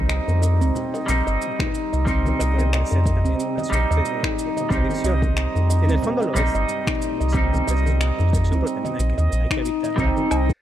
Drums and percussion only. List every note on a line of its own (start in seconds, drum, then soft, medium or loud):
0.09 finger snap medium
0.09 shaker soft
0.28 high bongo soft
0.28 high conga soft
0.28 shaker soft
0.42 high bongo soft
0.42 shaker medium
0.62 shaker soft
0.75 low conga medium
0.75 shaker soft
0.94 high bongo medium
0.94 shaker soft
1.08 low conga medium
1.08 shaker medium
1.27 shaker soft
1.42 shaker soft
1.59 finger snap medium
1.59 kick loud
1.59 low conga medium
1.59 shaker soft
1.75 shaker medium
1.93 shaker soft
2.07 kick loud
2.07 shaker soft
2.25 high bongo soft
2.25 high conga medium
2.25 low conga medium
2.25 shaker soft
2.40 shaker medium
2.58 high bongo soft
2.58 high conga medium
2.58 shaker soft
2.73 finger snap medium
2.73 shaker soft
2.91 high bongo medium
2.91 high conga soft
2.91 shaker soft
3.05 kick loud
3.05 high bongo soft
3.05 shaker medium
3.25 shaker soft
3.40 shaker soft
3.58 high conga medium
3.58 shaker soft
3.73 shaker medium
3.92 shaker soft
4.05 shaker soft
4.23 finger snap medium
4.23 kick medium
4.23 shaker soft
4.39 shaker medium
4.57 high conga soft
4.57 shaker soft
4.71 kick loud
4.71 shaker soft
4.89 high bongo soft
4.89 high conga medium
4.89 shaker soft
5.04 shaker medium
5.22 kick loud
5.22 high bongo soft
5.22 high conga medium
5.22 shaker soft
5.37 finger snap medium
5.37 shaker soft
5.55 high bongo soft
5.55 high conga soft
5.55 shaker soft
5.70 high bongo soft
5.70 shaker medium
5.89 shaker soft
6.03 low conga medium
6.03 shaker soft
6.21 high bongo medium
6.21 shaker soft
6.35 low conga loud
6.35 shaker medium
6.55 shaker soft
6.69 shaker soft
6.87 finger snap medium
6.87 kick loud
6.87 low conga medium
6.87 shaker soft
7.02 shaker medium
7.21 shaker soft
7.34 kick loud
7.34 shaker soft
7.53 high bongo medium
7.53 high conga medium
7.53 low conga medium
7.53 shaker soft
7.68 shaker medium
7.86 high bongo soft
7.86 high conga medium
7.86 shaker soft
8.01 finger snap medium
8.01 shaker soft
8.19 high bongo soft
8.19 high conga soft
8.19 shaker soft
8.33 kick loud
8.33 high bongo soft
8.33 shaker medium
8.53 shaker soft
8.67 shaker soft
8.84 high conga medium
8.84 shaker soft
9.00 shaker medium
9.18 shaker soft
9.32 shaker soft
9.51 finger snap medium
9.51 kick medium
9.51 shaker soft
9.65 shaker medium
9.84 high conga soft
9.84 shaker soft
9.98 kick loud
9.98 shaker soft
10.17 high bongo soft
10.17 high conga medium
10.17 shaker soft
10.31 low woodblock medium
10.31 shaker medium
10.50 kick medium
10.50 high bongo soft
10.50 shaker soft